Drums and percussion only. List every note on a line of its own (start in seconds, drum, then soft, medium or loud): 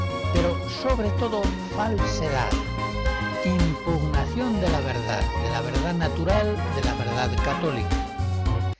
0.10 open hi-hat medium
0.10 muted conga soft
0.10 high conga medium
0.26 closed hi-hat medium
0.36 kick loud
0.36 snare loud
0.36 clap loud
0.36 muted conga soft
0.36 high conga medium
0.50 closed hi-hat soft
0.62 open hi-hat medium
0.62 muted conga soft
0.62 low conga medium
0.76 closed hi-hat medium
0.90 kick loud
0.90 closed hi-hat medium
1.05 closed hi-hat soft
1.17 open hi-hat medium
1.17 high conga medium
1.31 snare soft
1.31 closed hi-hat soft
1.44 kick loud
1.44 snare loud
1.44 clap medium
1.59 closed hi-hat medium
1.71 open hi-hat medium
1.71 high conga medium
1.71 low conga medium
1.85 closed hi-hat soft
1.98 kick loud
1.98 closed hi-hat medium
1.98 muted conga soft
1.98 low conga medium
2.12 closed hi-hat soft
2.25 open hi-hat medium
2.25 high conga medium
2.41 closed hi-hat medium
2.52 kick loud
2.52 snare loud
2.52 clap loud
2.52 muted conga soft
2.52 high conga medium
2.66 closed hi-hat soft
2.78 open hi-hat medium
2.78 muted conga soft
2.78 low conga medium
2.92 closed hi-hat medium
3.06 kick loud
3.06 closed hi-hat medium
3.06 muted conga soft
3.21 closed hi-hat soft
3.32 open hi-hat medium
3.32 high conga medium
3.49 closed hi-hat medium
3.60 kick loud
3.60 snare loud
3.60 clap medium
3.60 muted conga soft
3.75 closed hi-hat medium
3.87 open hi-hat medium
3.87 muted conga soft
3.87 high conga medium
3.87 low conga medium
4.02 closed hi-hat soft
4.14 kick loud
4.14 closed hi-hat medium
4.14 muted conga soft
4.14 low conga medium
4.28 closed hi-hat soft
4.41 open hi-hat medium
4.41 muted conga soft
4.41 high conga medium
4.57 closed hi-hat medium
4.67 kick loud
4.67 snare loud
4.67 clap medium
4.67 muted conga soft
4.67 high conga medium
4.81 closed hi-hat soft
4.94 open hi-hat medium
4.94 muted conga soft
4.94 low conga medium
5.08 closed hi-hat medium
5.21 kick loud
5.21 closed hi-hat medium
5.36 closed hi-hat soft
5.48 open hi-hat medium
5.48 high conga medium
5.63 snare soft
5.63 closed hi-hat medium
5.75 kick loud
5.75 snare loud
5.75 clap loud
5.75 muted conga soft
5.90 closed hi-hat medium
6.02 open hi-hat medium
6.02 muted conga soft
6.02 high conga medium
6.02 low conga medium
6.16 closed hi-hat soft
6.29 kick loud
6.29 closed hi-hat medium
6.29 low conga medium
6.43 closed hi-hat medium
6.56 open hi-hat medium
6.56 muted conga soft
6.56 high conga medium
6.72 closed hi-hat medium
6.84 kick loud
6.84 snare loud
6.84 clap loud
6.84 high conga medium
6.97 closed hi-hat soft
7.10 open hi-hat medium
7.10 muted conga soft
7.10 low conga medium
7.24 closed hi-hat medium
7.38 kick loud
7.38 closed hi-hat medium
7.38 muted conga soft
7.52 closed hi-hat medium
7.64 open hi-hat medium
7.64 high conga medium
7.80 snare soft
7.80 closed hi-hat medium
7.91 kick loud
7.91 snare loud
7.91 clap medium
7.91 muted conga soft
8.06 closed hi-hat medium
8.18 open hi-hat medium
8.18 high conga medium
8.18 low conga medium
8.33 closed hi-hat medium
8.45 kick loud
8.45 closed hi-hat medium
8.45 muted conga soft
8.45 low conga medium
8.60 closed hi-hat soft